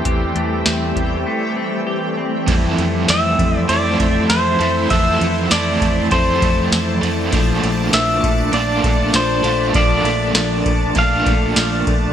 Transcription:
Already playing: ambient pad E3 G3 A3 C4 G4, clean electric guitar A3 C4, pedal steel guitar C5
0.05 fingered electric bass E2, clean electric guitar E3 G4, kick, closed hi-hat
0.35 fingered electric bass E2, clean electric guitar A3, closed hi-hat
0.66 fingered electric bass E2, clean electric guitar C4, snare, closed hi-hat
0.95 fingered electric bass E2, clean electric guitar G4, kick, closed hi-hat
1.26 clean electric guitar A3
1.56 clean electric guitar C4
1.87 clean electric guitar G4
2.17 clean electric guitar C4
2.46 fingered electric bass F2, clean electric guitar E3, overdriven electric guitar F3 A3 C4 E4, ambient pad E4 C5 E5 A5, kick, ride
2.52 overdriven electric guitar A4
2.78 fingered electric bass F2, clean electric guitar A3, ride
3.08 fingered electric bass F2, clean electric guitar E3, pedal steel guitar E5, snare, ride, tambourine
3.39 fingered electric bass F2, clean electric guitar A3, kick, ride
3.57 pedal steel guitar D5
3.68 fingered electric bass F2, overdriven electric guitar F3 A3 C4 E4 A4, clean electric guitar C4, pedal steel guitar D5, ride
3.99 fingered electric bass F2, clean electric guitar A3, kick, ride
4.30 fingered electric bass F2, clean electric guitar E3, pedal steel guitar C5, snare, ride, tambourine
4.59 fingered electric bass F2, clean electric guitar A3, overdriven electric guitar C4 E4 A4, ride
4.90 fingered electric bass F2, clean electric guitar E3, overdriven electric guitar F3 A3 C4 E4 A4, ambient pad D5, pedal steel guitar E5, kick, ride
5.21 fingered electric bass F2, clean electric guitar A3, ride
5.50 fingered electric bass F2, clean electric guitar E3, overdriven electric guitar A3 C4 E4 A4, pedal steel guitar D5, snare, ride, tambourine
5.81 fingered electric bass F2, clean electric guitar A3, kick, ride
6.11 fingered electric bass F2, overdriven electric guitar F3 A3 C4 E4 A4, clean electric guitar C4, pedal steel guitar C5, kick, ride
6.42 fingered electric bass F2, clean electric guitar A3, kick, ride
6.72 fingered electric bass F2, clean electric guitar E3, snare, ride, tambourine
7.01 fingered electric bass F2, clean electric guitar A3, overdriven electric guitar C4 E4 A4, ride
7.31 fingered electric bass A#1, clean electric guitar F3, overdriven electric guitar A#3 D4 F4, ambient pad D4, kick, ride
7.36 overdriven electric guitar A4
7.63 fingered electric bass A#1, clean electric guitar A3, ride
7.93 fingered electric bass A#1, clean electric guitar F3, pedal steel guitar E5, snare, ride, tambourine
8.23 fingered electric bass A#1, clean electric guitar A3, kick, ride
8.52 fingered electric bass A#1, overdriven electric guitar A#3 D4 F4 A4, clean electric guitar D4, pedal steel guitar D5, ride
8.84 fingered electric bass A#1, clean electric guitar A3, kick, ride
9.14 fingered electric bass A#1, clean electric guitar F3, pedal steel guitar C5, snare, ride, tambourine
9.43 fingered electric bass A#1, clean electric guitar A3, overdriven electric guitar D4 F4 A4, ride
9.73 fingered electric bass A#1, clean electric guitar F3, overdriven electric guitar A#3 D4 F4, pedal steel guitar D5, kick, ride
9.78 overdriven electric guitar A4
10.04 fingered electric bass A#1, clean electric guitar A3, ride
10.35 fingered electric bass A#1, clean electric guitar F3, snare, ride, tambourine
10.66 fingered electric bass A#1, clean electric guitar A3, kick, ride
10.95 fingered electric bass A#1, overdriven electric guitar A#3 D4 F4, clean electric guitar D4, pedal steel guitar F5, kick, ride
11.00 overdriven electric guitar A4
11.26 fingered electric bass A#1, clean electric guitar A3, kick, ride
11.56 fingered electric bass A#1, clean electric guitar F3, snare, ride, tambourine
11.87 fingered electric bass A#1, clean electric guitar A3, kick, ride

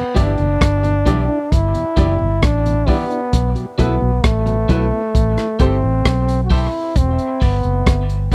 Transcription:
Already playing: trombone B3
0.15 fingered electric bass G1, clean electric guitar E3 B3 D4 G4, tonewheel organ G3 D4 E4, trombone D4, grand piano E4 G4 D5, kick, closed hi-hat
0.38 fingered electric bass F#1, tonewheel organ E2 B2, closed hi-hat
0.61 fingered electric bass G1, kick, cross-stick, closed hi-hat
0.83 tonewheel organ E2 B2, muted clean electric guitar stroke, closed hi-hat
1.06 fingered electric bass B1, clean electric guitar E3 B3 D4 G4, tonewheel organ G3 D4 E4, grand piano E4 G4 D5, kick, closed hi-hat
1.28 tonewheel organ D4 E4
1.52 fingered electric bass G1, trombone E4, kick, closed hi-hat
1.74 tonewheel organ E2 B2, closed hi-hat
1.96 fingered electric bass F#1, clean electric guitar E3 B3 D4 G4, tonewheel organ G3 D4 E4, grand piano E4 G4 D5, kick, closed hi-hat
2.19 fingered electric bass G1, tonewheel organ E2 B2
2.42 fingered electric bass A1, trombone D4, kick, cross-stick, closed hi-hat
2.65 tonewheel organ E2 B2, closed hi-hat
2.86 clean electric guitar E3 B3 D4 G4, tonewheel organ G3 D4 E4, trombone B3, grand piano E4 G4 D5, kick, open hi-hat
3.10 tonewheel organ D4 E4, grand piano G4 D5, closed hi-hat
3.33 fingered electric bass B1, kick, closed hi-hat
3.55 tonewheel organ B2 F#3, closed hi-hat
3.78 fingered electric bass B1, clean electric guitar F#3 B3 E4 A4, tonewheel organ A3 B3 E4, trombone B3, grand piano E4 A4 B4, kick, closed hi-hat
4.01 fingered electric bass B1, tonewheel organ B2 F#3
4.24 fingered electric bass A1, trombone A3, kick, cross-stick, closed hi-hat
4.46 tonewheel organ B2 F#3, muted clean electric guitar stroke, closed hi-hat
4.68 fingered electric bass B1, clean electric guitar F#3 B3 E4 A4, tonewheel organ A3 B3 E4, grand piano E4 A4 B4, kick, closed hi-hat
4.91 tonewheel organ B3 E4
5.15 fingered electric bass A1, kick, closed hi-hat
5.37 tonewheel organ A2 E3, cross-stick, closed hi-hat
5.59 fingered electric bass G1, clean electric guitar G3 C4 E4 A4, tonewheel organ A3 C4 G4, trombone C4, grand piano G4 A4 C5, kick, closed hi-hat
5.82 fingered electric bass A1, tonewheel organ A2 E3
6.05 fingered electric bass B1, kick, cross-stick, closed hi-hat
6.28 tonewheel organ A2 E3, closed hi-hat
6.44 trombone F#4
6.50 clean electric guitar G3 C4 E4 A4, tonewheel organ A3 C4 G4, trombone E4, grand piano G4 A4 C5, kick, open hi-hat
6.96 fingered electric bass E1, trombone C4, kick, closed hi-hat
7.18 closed hi-hat
7.40 fingered electric bass G1, clean electric guitar G3 B3 D4 G4, trombone B3, grand piano E4 G4 D5, kick, open hi-hat
7.63 fingered electric bass F#1, closed hi-hat
7.86 fingered electric bass G1, kick, cross-stick, closed hi-hat
8.09 closed hi-hat

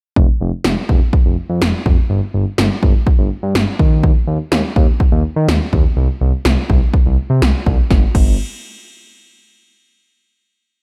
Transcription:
0.16 analog synth bass F1, kick
0.41 analog synth bass F1
0.64 analog synth bass F1, snare
0.89 analog synth bass F1, kick
1.13 kick
1.25 analog synth bass F1
1.49 analog synth bass F2
1.62 analog synth bass F1, snare
1.86 analog synth bass F1, kick
2.10 analog synth bass G1
2.34 analog synth bass G1
2.58 analog synth bass G1, snare
2.83 analog synth bass G1, kick
3.07 kick
3.19 analog synth bass G1
3.43 analog synth bass G2
3.55 analog synth bass G1, snare
3.79 analog synth bass D#2, kick
4.03 kick
4.27 analog synth bass D#2
4.51 analog synth bass D#2, snare
4.76 analog synth bass D#2, kick
5.00 kick
5.12 analog synth bass D#2
5.36 analog synth bass D#3
5.48 analog synth bass D#2, snare
5.73 analog synth bass D#2, kick
5.97 analog synth bass C2
6.21 analog synth bass C2
6.45 analog synth bass C2, snare
6.70 analog synth bass C2, kick
6.94 kick
7.06 analog synth bass C2
7.30 analog synth bass C3
7.42 analog synth bass C2, snare
7.66 analog synth bass C2, kick
7.91 analog synth bass G1, kick, snare
8.15 analog synth bass G1, kick, crash

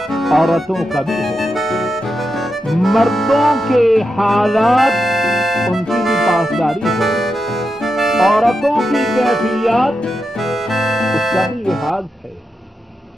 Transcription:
0.08 nylon-string guitar F#2 C#3 F#3 A3 C#4 F#4, bandoneon C#4 F#4 A4
0.25 bandoneon B4
0.40 nylon-string guitar F#2 C#3 F#3 A3 C#4 F#4, bandoneon C#5
0.45 bandoneon B4
0.51 bandoneon C#5
0.57 bandoneon F#5
0.74 nylon-string guitar F#2 C#3 F#3 A3 C#4 F#4, bandoneon C#5
0.90 bandoneon D5
1.06 nylon-string guitar F#2 B2 F#3 A3 D#4 F#4, bandoneon D#5 A5
1.23 bandoneon G#5
1.38 nylon-string guitar F#2 B2 F#3 A3 D#4 F#4, bandoneon A5
1.55 bandoneon A4 D#5 F#5
1.70 nylon-string guitar F#2 B2 F#3 A3 D#4 F#4
2.01 nylon-string guitar E2 B2 D3 G#3 B3 E4, bandoneon B3 D4 G#4
2.18 bandoneon B4
2.33 nylon-string guitar E2 B2 D3 G#3 B3 E4, bandoneon C#5
2.51 bandoneon D5
2.64 nylon-string guitar E2 B2 D3 G#3 B3 E4, bandoneon B4
2.82 bandoneon C#4 E4 A4
2.96 nylon-string guitar A2 E3 A3 C#4 E4
3.29 nylon-string guitar A2 E3 A3 C#4 E4
3.62 nylon-string guitar A2 E3 A3 C#4 E4
3.95 nylon-string guitar A2 E3 B3 C4 E4
4.27 nylon-string guitar A2 E3 B3 C4 E4, bandoneon B4
4.44 bandoneon D5
4.60 nylon-string guitar A2 E3 B3 C4 E4, bandoneon C5
4.76 bandoneon C5 F5 A5
4.92 nylon-string guitar A2 F3 G3 C4 F4
5.23 nylon-string guitar A2 F3 G3 C4 F4
5.54 nylon-string guitar A2 F3 G3 C4 F4
5.73 bandoneon E5
5.85 nylon-string guitar D3 A3 D4 F4, bandoneon F4 A4
5.90 bandoneon D5
6.04 bandoneon A4 D5 F5
6.18 nylon-string guitar D3 A3 D4 F4
6.35 bandoneon D5
6.49 nylon-string guitar D3 A3 D4 F4, bandoneon E5
6.68 bandoneon F5
6.81 nylon-string guitar E2 A2 E3 A3 B3 E4, bandoneon A4 B4 E5
6.99 bandoneon G#4 B4 D5
7.14 nylon-string guitar E2 B2 E3 G#3 B3 E4
7.32 bandoneon E4 G#4 B4
7.47 nylon-string guitar E2 B2 E3 G#3 B3 E4
7.64 bandoneon G#5
7.79 nylon-string guitar D3 A3 D4 F4, bandoneon A4 D5 F5
7.97 bandoneon D5 F5 A5
8.11 nylon-string guitar D3 A3 D4 F4
8.30 bandoneon F5
8.44 nylon-string guitar D3 A3 D4 F4, bandoneon G5
8.61 bandoneon A5
8.74 nylon-string guitar D3 A3 B3 F#4, bandoneon A4 B4
8.79 bandoneon F#5
8.93 bandoneon A4 B4 E5
9.07 nylon-string guitar D3 A3 B3 F#4
9.24 bandoneon F#4 A4 D5
9.39 nylon-string guitar D3 A3 B3 F#4
9.70 nylon-string guitar E2 B2 E3 G#3 B3 E4
10.02 nylon-string guitar E2 B2 E3 G#3 B3 E4, bandoneon B4
10.21 bandoneon D5
10.35 nylon-string guitar E2 B2 E3 G#3 B3 E4, bandoneon G#4 B4 E5
10.66 nylon-string guitar A2 E3 C4 E4, bandoneon C5 E5 A5
10.99 nylon-string guitar A2 E3 B3 C4 E4
11.31 nylon-string guitar A2 E3 B3 C4 E4
11.64 nylon-string guitar A2 E3 A3 C#4 E4, bandoneon C#4 E4 A4

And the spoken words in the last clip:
عورتوں کا بھی ہے۔ مردوں کے حالات ان کی بھی پاسداری ہے۔ عورتوں کی کیفیات اس کا بھی لحاظ ہے۔